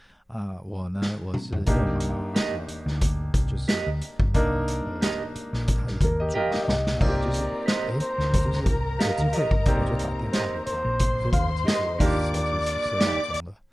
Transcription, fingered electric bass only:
1.68 C2
2.20 muted fingered electric bass stroke
2.68 muted fingered electric bass stroke
2.86 D2
3.34 C2
3.87 D2
4.20 G1
4.35 C2
4.87 muted fingered electric bass stroke
5.35 muted fingered electric bass stroke
5.53 A#1
6.01 D#2
6.68 C2
7.01 C2
7.52 muted fingered electric bass stroke
8.01 muted fingered electric bass stroke
8.18 D2
8.66 C2
9.18 D2
9.51 G1
9.66 C2
10.67 muted fingered electric bass stroke
10.85 A#1
11.33 D#2
12.01 D#2
12.85 muted fingered electric bass stroke
13.34 muted fingered electric bass stroke

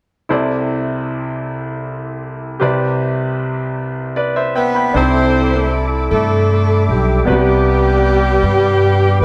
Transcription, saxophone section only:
4.56 B4
4.96 E4 A4 C5
6.11 D4 E4 A4
6.90 G4
7.28 B3 D4 G4
9.21 B4

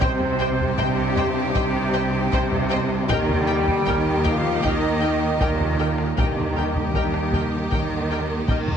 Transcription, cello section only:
0.01 C3
0.78 C3
1.56 C3
2.33 C3
3.10 D#3
3.88 D#3
4.65 D#3
5.41 D#3
6.18 D#3
6.95 D#3
7.71 D#3
8.48 D#3

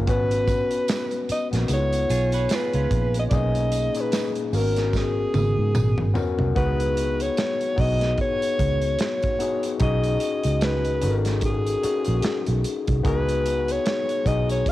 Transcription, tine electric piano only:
0.07 B3 C#4 F#4 B4
1.52 B3 C#4 F#4 A#4
1.68 B3 D#4 E4 G#4
1.76 F4
3.31 A#3 C#4 D#4 G#4
3.94 A#2 C#4 D#4 G#4
4.52 A#3 C#4 F#4 A#4
4.59 B3
6.14 B3 C#4 F#4 A#4
6.55 B3 D#4 F#4 G#4
7.76 B3 D#4 F#4 G#4
9.39 B3 D#4 F#4 G#4
9.79 C#4 D#4 F#4 G#4
11.02 C#4 D#4 F#4 A4
11.10 A#4
11.83 C#4 D#4 F#4 G#4
13.03 B3 D#4 F#4 G#4
14.25 B3 D#4 F#4 G#4

